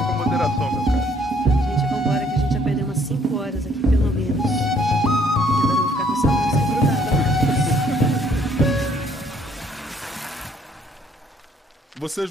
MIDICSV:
0, 0, Header, 1, 3, 480
1, 0, Start_track
1, 0, Tempo, 596421
1, 1186, Time_signature, 4, 2, 24, 8
1, 5021, Tempo, 589971
1, 8983, End_track
2, 0, Start_track
2, 0, Title_t, "Dizi"
2, 0, Program_c, 0, 73
2, 0, Note_on_c, 0, 78, 76
2, 214, Note_on_c, 0, 80, 87
2, 226, Note_off_c, 0, 78, 0
2, 454, Note_off_c, 0, 80, 0
2, 459, Note_on_c, 0, 80, 71
2, 700, Note_on_c, 0, 78, 78
2, 712, Note_off_c, 0, 80, 0
2, 943, Note_off_c, 0, 78, 0
2, 947, Note_on_c, 0, 80, 74
2, 1170, Note_off_c, 0, 80, 0
2, 1196, Note_on_c, 0, 78, 75
2, 1236, Note_on_c, 0, 80, 60
2, 1248, Note_off_c, 0, 78, 0
2, 1295, Note_on_c, 0, 78, 78
2, 1307, Note_off_c, 0, 80, 0
2, 2152, Note_off_c, 0, 78, 0
2, 3531, Note_on_c, 0, 80, 61
2, 3602, Note_on_c, 0, 78, 92
2, 3614, Note_off_c, 0, 80, 0
2, 3834, Note_off_c, 0, 78, 0
2, 3838, Note_on_c, 0, 80, 92
2, 4073, Note_on_c, 0, 87, 93
2, 4085, Note_off_c, 0, 80, 0
2, 4316, Note_on_c, 0, 85, 102
2, 4328, Note_off_c, 0, 87, 0
2, 4732, Note_off_c, 0, 85, 0
2, 4732, Note_on_c, 0, 85, 54
2, 4790, Note_on_c, 0, 83, 87
2, 4802, Note_off_c, 0, 85, 0
2, 5025, Note_off_c, 0, 83, 0
2, 5041, Note_on_c, 0, 80, 98
2, 5256, Note_off_c, 0, 80, 0
2, 5267, Note_on_c, 0, 80, 80
2, 5506, Note_on_c, 0, 78, 91
2, 5518, Note_off_c, 0, 80, 0
2, 6708, Note_off_c, 0, 78, 0
2, 6948, Note_on_c, 0, 73, 82
2, 7171, Note_off_c, 0, 73, 0
2, 8983, End_track
3, 0, Start_track
3, 0, Title_t, "Taiko and cinematic ensemble drums"
3, 99, Note_on_c, 9, 45, 61
3, 179, Note_off_c, 9, 45, 0
3, 209, Note_on_c, 9, 48, 70
3, 218, Note_on_c, 9, 45, 62
3, 289, Note_off_c, 9, 48, 0
3, 299, Note_off_c, 9, 45, 0
3, 345, Note_on_c, 9, 45, 67
3, 426, Note_off_c, 9, 45, 0
3, 464, Note_on_c, 9, 45, 60
3, 544, Note_off_c, 9, 45, 0
3, 582, Note_on_c, 9, 48, 50
3, 592, Note_on_c, 9, 45, 57
3, 663, Note_off_c, 9, 48, 0
3, 673, Note_off_c, 9, 45, 0
3, 697, Note_on_c, 9, 48, 67
3, 705, Note_on_c, 9, 41, 70
3, 778, Note_off_c, 9, 48, 0
3, 785, Note_off_c, 9, 41, 0
3, 1056, Note_on_c, 9, 48, 54
3, 1137, Note_off_c, 9, 48, 0
3, 1170, Note_on_c, 9, 48, 62
3, 1180, Note_on_c, 9, 47, 91
3, 1181, Note_on_c, 9, 41, 96
3, 1251, Note_off_c, 9, 48, 0
3, 1261, Note_off_c, 9, 47, 0
3, 1262, Note_off_c, 9, 41, 0
3, 1418, Note_on_c, 9, 47, 86
3, 1499, Note_off_c, 9, 47, 0
3, 1537, Note_on_c, 9, 48, 58
3, 1618, Note_off_c, 9, 48, 0
3, 1654, Note_on_c, 9, 48, 69
3, 1661, Note_on_c, 9, 47, 90
3, 1734, Note_off_c, 9, 48, 0
3, 1741, Note_off_c, 9, 47, 0
3, 1900, Note_on_c, 9, 47, 71
3, 1903, Note_on_c, 9, 41, 62
3, 1981, Note_off_c, 9, 47, 0
3, 1983, Note_off_c, 9, 41, 0
3, 2019, Note_on_c, 9, 47, 62
3, 2019, Note_on_c, 9, 48, 59
3, 2099, Note_off_c, 9, 48, 0
3, 2100, Note_off_c, 9, 47, 0
3, 2140, Note_on_c, 9, 47, 66
3, 2140, Note_on_c, 9, 48, 72
3, 2220, Note_off_c, 9, 48, 0
3, 2221, Note_off_c, 9, 47, 0
3, 2260, Note_on_c, 9, 47, 62
3, 2341, Note_off_c, 9, 47, 0
3, 2385, Note_on_c, 9, 47, 70
3, 2465, Note_off_c, 9, 47, 0
3, 2502, Note_on_c, 9, 47, 69
3, 2503, Note_on_c, 9, 48, 56
3, 2583, Note_off_c, 9, 47, 0
3, 2583, Note_off_c, 9, 48, 0
3, 2612, Note_on_c, 9, 48, 78
3, 2693, Note_off_c, 9, 48, 0
3, 2861, Note_on_c, 9, 41, 63
3, 2942, Note_off_c, 9, 41, 0
3, 2979, Note_on_c, 9, 48, 55
3, 3060, Note_off_c, 9, 48, 0
3, 3090, Note_on_c, 9, 48, 85
3, 3108, Note_on_c, 9, 45, 61
3, 3111, Note_on_c, 9, 41, 90
3, 3170, Note_off_c, 9, 48, 0
3, 3188, Note_off_c, 9, 45, 0
3, 3192, Note_off_c, 9, 41, 0
3, 3228, Note_on_c, 9, 45, 76
3, 3308, Note_off_c, 9, 45, 0
3, 3346, Note_on_c, 9, 45, 64
3, 3426, Note_off_c, 9, 45, 0
3, 3454, Note_on_c, 9, 48, 67
3, 3468, Note_on_c, 9, 45, 73
3, 3534, Note_off_c, 9, 48, 0
3, 3549, Note_off_c, 9, 45, 0
3, 3577, Note_on_c, 9, 48, 77
3, 3580, Note_on_c, 9, 45, 76
3, 3657, Note_off_c, 9, 48, 0
3, 3660, Note_off_c, 9, 45, 0
3, 3706, Note_on_c, 9, 45, 66
3, 3787, Note_off_c, 9, 45, 0
3, 3834, Note_on_c, 9, 45, 73
3, 3915, Note_off_c, 9, 45, 0
3, 3953, Note_on_c, 9, 45, 76
3, 4033, Note_off_c, 9, 45, 0
3, 4056, Note_on_c, 9, 48, 77
3, 4069, Note_on_c, 9, 45, 88
3, 4136, Note_off_c, 9, 48, 0
3, 4149, Note_off_c, 9, 45, 0
3, 4315, Note_on_c, 9, 45, 74
3, 4395, Note_off_c, 9, 45, 0
3, 4415, Note_on_c, 9, 48, 54
3, 4432, Note_on_c, 9, 45, 67
3, 4495, Note_off_c, 9, 48, 0
3, 4512, Note_off_c, 9, 45, 0
3, 4535, Note_on_c, 9, 48, 81
3, 4547, Note_on_c, 9, 45, 90
3, 4616, Note_off_c, 9, 48, 0
3, 4627, Note_off_c, 9, 45, 0
3, 4901, Note_on_c, 9, 48, 61
3, 4981, Note_off_c, 9, 48, 0
3, 5018, Note_on_c, 9, 41, 101
3, 5018, Note_on_c, 9, 47, 106
3, 5020, Note_on_c, 9, 48, 75
3, 5025, Note_on_c, 9, 45, 96
3, 5099, Note_off_c, 9, 41, 0
3, 5099, Note_off_c, 9, 47, 0
3, 5101, Note_off_c, 9, 48, 0
3, 5107, Note_off_c, 9, 45, 0
3, 5258, Note_on_c, 9, 45, 110
3, 5264, Note_on_c, 9, 47, 104
3, 5339, Note_off_c, 9, 45, 0
3, 5345, Note_off_c, 9, 47, 0
3, 5385, Note_on_c, 9, 48, 62
3, 5467, Note_off_c, 9, 48, 0
3, 5491, Note_on_c, 9, 45, 114
3, 5502, Note_on_c, 9, 48, 86
3, 5506, Note_on_c, 9, 47, 98
3, 5573, Note_off_c, 9, 45, 0
3, 5583, Note_off_c, 9, 48, 0
3, 5588, Note_off_c, 9, 47, 0
3, 5736, Note_on_c, 9, 41, 73
3, 5736, Note_on_c, 9, 45, 112
3, 5746, Note_on_c, 9, 47, 107
3, 5817, Note_off_c, 9, 41, 0
3, 5817, Note_off_c, 9, 45, 0
3, 5827, Note_off_c, 9, 47, 0
3, 5850, Note_on_c, 9, 45, 71
3, 5869, Note_on_c, 9, 47, 78
3, 5931, Note_off_c, 9, 45, 0
3, 5950, Note_off_c, 9, 47, 0
3, 5969, Note_on_c, 9, 45, 71
3, 5981, Note_on_c, 9, 47, 74
3, 5987, Note_on_c, 9, 48, 79
3, 6050, Note_off_c, 9, 45, 0
3, 6062, Note_off_c, 9, 47, 0
3, 6068, Note_off_c, 9, 48, 0
3, 6094, Note_on_c, 9, 45, 73
3, 6106, Note_on_c, 9, 47, 77
3, 6175, Note_off_c, 9, 45, 0
3, 6187, Note_off_c, 9, 47, 0
3, 6217, Note_on_c, 9, 45, 71
3, 6226, Note_on_c, 9, 47, 81
3, 6299, Note_off_c, 9, 45, 0
3, 6307, Note_off_c, 9, 47, 0
3, 6351, Note_on_c, 9, 48, 63
3, 6433, Note_off_c, 9, 48, 0
3, 6457, Note_on_c, 9, 45, 97
3, 6466, Note_on_c, 9, 47, 99
3, 6468, Note_on_c, 9, 48, 84
3, 6539, Note_off_c, 9, 45, 0
3, 6547, Note_off_c, 9, 47, 0
3, 6550, Note_off_c, 9, 48, 0
3, 6587, Note_on_c, 9, 48, 57
3, 6668, Note_off_c, 9, 48, 0
3, 6702, Note_on_c, 9, 41, 82
3, 6784, Note_off_c, 9, 41, 0
3, 6823, Note_on_c, 9, 48, 63
3, 6904, Note_off_c, 9, 48, 0
3, 6937, Note_on_c, 9, 45, 105
3, 6942, Note_on_c, 9, 48, 85
3, 6945, Note_on_c, 9, 41, 86
3, 6948, Note_on_c, 9, 47, 112
3, 7018, Note_off_c, 9, 45, 0
3, 7024, Note_off_c, 9, 48, 0
3, 7026, Note_off_c, 9, 41, 0
3, 7029, Note_off_c, 9, 47, 0
3, 8983, End_track
0, 0, End_of_file